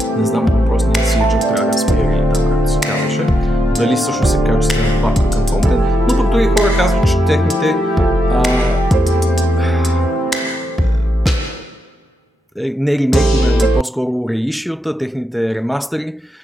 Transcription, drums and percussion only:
0.00 closed hi-hat medium
0.47 kick medium
0.95 finger snap loud
0.95 closed hi-hat medium
1.41 closed hi-hat medium
1.57 closed hi-hat medium
1.73 closed hi-hat medium
1.88 kick loud
1.88 closed hi-hat medium
2.35 closed hi-hat medium
2.82 finger snap loud
2.82 closed hi-hat medium
3.28 kick medium
3.75 closed hi-hat medium
4.23 kick medium
4.70 finger snap loud
4.70 closed hi-hat medium
5.16 kick medium
5.16 closed hi-hat medium
5.32 closed hi-hat medium
5.48 closed hi-hat medium
5.63 kick loud
5.63 closed hi-hat medium
6.09 closed hi-hat medium
6.57 finger snap loud
6.57 closed hi-hat medium
7.03 kick medium
7.50 closed hi-hat medium
7.97 kick medium
8.44 finger snap loud
8.44 closed hi-hat medium
8.91 kick loud
8.91 closed hi-hat medium
9.07 closed hi-hat medium
9.22 closed hi-hat medium
9.38 closed hi-hat medium
9.85 closed hi-hat medium
10.32 finger snap loud
10.32 closed hi-hat medium
10.78 kick medium
11.26 kick loud
11.26 snare medium
13.13 kick loud
13.13 closed hi-hat medium
13.13 crash loud
13.60 closed hi-hat medium

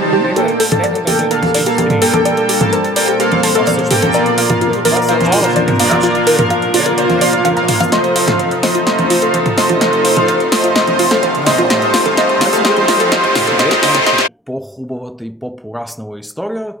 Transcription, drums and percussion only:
0.36 closed hi-hat medium
0.48 closed hi-hat soft
0.60 open hi-hat loud
0.72 closed hi-hat medium
0.72 mid tom medium
0.72 high conga medium
0.84 closed hi-hat medium
0.95 closed hi-hat soft
1.07 open hi-hat loud
1.07 high conga medium
1.19 closed hi-hat medium
1.31 closed hi-hat medium
1.43 closed hi-hat soft
1.43 high conga medium
1.54 open hi-hat loud
1.66 closed hi-hat medium
1.78 closed hi-hat medium
1.78 high conga medium
1.90 closed hi-hat soft
1.90 mid tom medium
2.02 open hi-hat loud
2.14 closed hi-hat medium
2.14 high conga medium
2.25 closed hi-hat medium
2.37 closed hi-hat soft
2.49 open hi-hat loud
2.61 closed hi-hat medium
2.61 mid tom medium
2.61 high conga medium
2.73 closed hi-hat medium
2.84 closed hi-hat soft
2.96 open hi-hat loud
3.08 closed hi-hat medium
3.20 closed hi-hat medium
3.32 closed hi-hat soft
3.32 high conga medium
3.43 open hi-hat loud
3.55 closed hi-hat medium
3.67 closed hi-hat medium
3.67 high conga medium
3.79 closed hi-hat soft
3.91 mid tom medium
3.91 open hi-hat loud
4.02 closed hi-hat medium
4.02 high conga medium
4.14 closed hi-hat soft
4.26 closed hi-hat soft
4.38 open hi-hat loud
4.50 closed hi-hat medium
4.50 mid tom medium
4.50 high conga medium
4.61 closed hi-hat soft
4.73 closed hi-hat soft
4.85 open hi-hat loud
4.85 high conga medium
4.97 closed hi-hat soft
5.09 closed hi-hat medium
5.21 closed hi-hat soft
5.21 high conga medium
5.32 open hi-hat loud
5.44 closed hi-hat soft
5.56 closed hi-hat medium
5.56 high conga medium
5.68 closed hi-hat soft
5.68 mid tom medium
5.79 open hi-hat loud
5.91 closed hi-hat soft
5.91 high conga medium
6.03 closed hi-hat soft
6.15 closed hi-hat soft
6.27 open hi-hat loud
6.39 closed hi-hat medium
6.39 mid tom medium
6.39 high conga medium
6.50 closed hi-hat soft
6.62 closed hi-hat soft
6.74 open hi-hat loud
6.86 closed hi-hat medium
6.98 closed hi-hat medium
7.10 closed hi-hat soft
7.10 high conga medium
7.21 open hi-hat loud
7.33 closed hi-hat soft
7.45 closed hi-hat medium
7.45 high conga medium
7.57 closed hi-hat soft
7.68 mid tom medium
7.68 open hi-hat loud
7.80 closed hi-hat soft
7.80 high conga medium
7.92 snare soft
7.92 closed hi-hat soft
8.04 closed hi-hat soft
8.16 open hi-hat loud
8.28 snare soft
8.28 closed hi-hat medium
8.28 mid tom medium
8.28 high conga medium
8.39 closed hi-hat soft
8.51 closed hi-hat soft
8.63 snare medium
8.63 open hi-hat loud
8.63 high conga medium
8.75 closed hi-hat medium
8.87 snare medium
8.87 closed hi-hat medium
8.99 closed hi-hat soft
8.99 high conga medium
9.10 open hi-hat loud
9.22 closed hi-hat medium
9.34 closed hi-hat medium
9.34 high conga medium
9.46 closed hi-hat soft
9.46 mid tom medium
9.58 snare medium
9.58 open hi-hat loud
9.69 closed hi-hat soft
9.69 high conga medium
9.81 snare medium
9.81 closed hi-hat medium
9.93 closed hi-hat soft
10.05 open hi-hat loud
10.17 closed hi-hat medium
10.17 mid tom medium
10.17 high conga medium
10.28 closed hi-hat medium
10.40 closed hi-hat soft
10.52 snare medium
10.52 open hi-hat loud
10.64 closed hi-hat medium
10.76 snare medium
10.76 closed hi-hat medium
10.87 closed hi-hat soft
10.87 high conga medium
10.99 open hi-hat loud
11.11 snare medium
11.11 closed hi-hat medium
11.23 closed hi-hat medium
11.23 high conga medium
11.35 closed hi-hat soft
11.46 snare medium
11.46 mid tom medium
11.46 open hi-hat loud
11.58 closed hi-hat medium
11.58 high conga medium
11.70 snare medium
11.70 closed hi-hat medium
11.82 closed hi-hat soft
11.94 snare medium
11.94 open hi-hat loud
12.06 closed hi-hat medium
12.06 mid tom medium
12.06 high conga medium
12.17 snare medium
12.17 closed hi-hat medium
12.29 closed hi-hat soft
12.41 snare medium
12.41 open hi-hat loud
12.41 high conga medium
12.53 closed hi-hat medium
12.65 snare medium
12.65 closed hi-hat medium
12.77 closed hi-hat soft
12.77 high conga medium
12.88 snare medium
12.88 open hi-hat loud
13.00 closed hi-hat medium
13.12 snare medium
13.12 closed hi-hat medium
13.12 high conga medium
13.24 closed hi-hat soft
13.24 mid tom medium
13.35 snare medium
13.35 open hi-hat loud
13.47 closed hi-hat medium
13.47 high conga medium
13.59 snare medium
13.59 closed hi-hat medium
13.71 snare medium
13.71 closed hi-hat soft
13.83 snare loud
13.83 open hi-hat loud
13.95 snare medium
13.95 closed hi-hat medium
13.95 mid tom medium
13.95 high conga medium
14.06 snare loud
14.06 closed hi-hat medium
14.18 snare medium
14.18 closed hi-hat soft

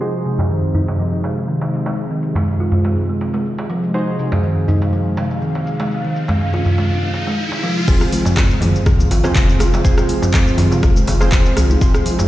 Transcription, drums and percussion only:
0.26 shaker medium
0.38 darbuka ka medium
0.38 darbuka tek medium
0.38 darbuka dum medium
0.50 shaker soft
0.74 darbuka dum medium
0.74 shaker medium
0.88 darbuka ka loud
0.88 shaker soft
1.00 shaker soft
1.24 darbuka ka medium
1.24 darbuka tek medium
1.24 shaker medium
1.37 shaker soft
1.49 shaker soft
1.61 darbuka ka loud
1.73 shaker medium
1.86 darbuka tek medium
1.86 shaker soft
1.98 shaker soft
2.22 shaker medium
2.35 darbuka ka medium
2.35 darbuka tek medium
2.35 darbuka dum medium
2.35 shaker soft
2.47 shaker soft
2.71 darbuka dum medium
2.71 shaker medium
2.85 darbuka ka medium
2.85 shaker soft
2.96 shaker soft
3.21 darbuka ka medium
3.21 shaker medium
3.34 darbuka tek medium
3.34 shaker soft
3.46 shaker soft
3.58 darbuka ka loud
3.70 shaker medium
3.83 shaker soft
3.95 shaker soft
4.19 shaker medium
4.32 darbuka ka medium
4.32 darbuka tek medium
4.32 darbuka dum medium
4.32 shaker soft
4.44 shaker soft
4.68 darbuka dum medium
4.68 shaker medium
4.82 darbuka ka medium
4.82 shaker soft
4.93 shaker soft
5.17 darbuka ka medium
5.17 darbuka tek medium
5.17 shaker medium
5.31 shaker soft
5.42 shaker soft
5.55 darbuka ka medium
5.67 shaker medium
5.80 darbuka tek medium
5.80 shaker soft
5.91 shaker soft
6.16 shaker medium
6.28 darbuka ka medium
6.28 darbuka tek medium
6.28 darbuka dum medium
6.28 shaker soft
6.41 shaker soft
6.54 darbuka tek medium
6.65 darbuka dum medium
6.65 shaker medium
6.78 darbuka ka loud
6.78 shaker soft
6.90 shaker soft
7.14 darbuka ka medium
7.14 shaker medium
7.27 darbuka tek soft
7.27 shaker soft
7.39 shaker soft
7.52 darbuka ka loud
7.64 shaker medium
7.77 shaker soft
7.88 kick loud
7.88 crash loud
7.88 shaker medium
8.01 cross-stick medium
8.01 shaker medium
8.12 open hi-hat loud
8.12 muted conga medium
8.12 high conga loud
8.12 shaker medium
8.25 darbuka tek medium
8.25 darbuka dum medium
8.25 shaker loud
8.37 kick loud
8.37 cross-stick medium
8.37 clap loud
8.37 muted conga soft
8.37 high conga loud
8.37 shaker medium
8.51 shaker medium
8.61 open hi-hat medium
8.61 mid tom medium
8.61 muted conga medium
8.61 high conga medium
8.61 low conga medium
8.61 darbuka dum loud
8.61 shaker soft
8.76 shaker medium
8.86 kick loud
8.86 cross-stick loud
8.86 mid tom medium
8.86 muted conga soft
8.86 shaker medium
8.99 low conga medium
8.99 shaker loud
9.11 open hi-hat medium
9.11 darbuka tek medium
9.11 shaker medium
9.24 cross-stick medium
9.24 darbuka ka medium
9.24 muted conga medium
9.24 low conga loud
9.24 shaker medium
9.35 kick loud
9.35 clap loud
9.35 shaker medium
9.48 muted conga soft
9.48 low conga loud
9.48 shaker medium
9.59 cross-stick loud
9.59 open hi-hat medium
9.59 darbuka ka medium
9.59 high conga medium
9.59 shaker loud
9.73 muted conga medium
9.73 high conga medium
9.73 darbuka tek medium
9.73 shaker medium
9.85 kick loud
9.85 shaker loud
9.98 cross-stick loud
9.98 darbuka ka medium
9.98 shaker medium
10.09 open hi-hat medium
10.09 muted conga medium
10.09 high conga loud
10.09 shaker medium
10.22 darbuka tek medium
10.22 darbuka dum medium
10.22 shaker loud
10.33 kick loud
10.33 cross-stick medium
10.33 clap medium
10.33 muted conga soft
10.33 high conga loud
10.33 shaker medium
10.47 shaker medium
10.58 open hi-hat medium
10.58 mid tom medium
10.58 muted conga medium
10.58 high conga medium
10.58 low conga loud
10.58 darbuka dum medium
10.58 shaker soft
10.71 darbuka ka medium
10.71 shaker medium
10.83 kick loud
10.83 cross-stick loud
10.83 muted conga soft
10.83 high conga medium
10.83 shaker medium
10.96 shaker medium
11.07 open hi-hat medium
11.07 darbuka ka loud
11.07 low conga loud
11.07 shaker medium
11.21 cross-stick medium
11.21 muted conga medium
11.21 darbuka tek medium
11.21 high conga medium
11.21 shaker medium
11.32 kick loud
11.32 clap loud
11.32 mid tom medium
11.32 low conga medium
11.32 shaker loud
11.46 muted conga soft
11.46 shaker medium
11.57 cross-stick loud
11.57 open hi-hat medium
11.57 mid tom medium
11.57 shaker loud
11.70 muted conga medium
11.70 high conga loud
11.70 shaker medium
11.81 kick loud
11.81 shaker loud
11.94 cross-stick loud
11.94 shaker medium
12.06 open hi-hat medium
12.06 muted conga medium
12.06 high conga loud
12.06 shaker medium
12.19 darbuka tek medium
12.19 darbuka dum medium
12.19 shaker loud

